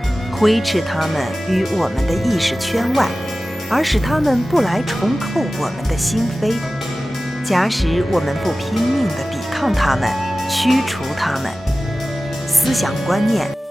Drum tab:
CC |------|------|------|------|
HH |xxxxxx|xxxxxx|xxxxxx|xxxxxx|
SD |---r--|---r--|---r--|---r--|
BD |o-----|o-----|o-----|o-----|

CC |x-----|------|------|
HH |-xxxxx|xxxxxx|xxxxxx|
SD |---r--|---r--|---o--|
BD |o-----|o-----|o-----|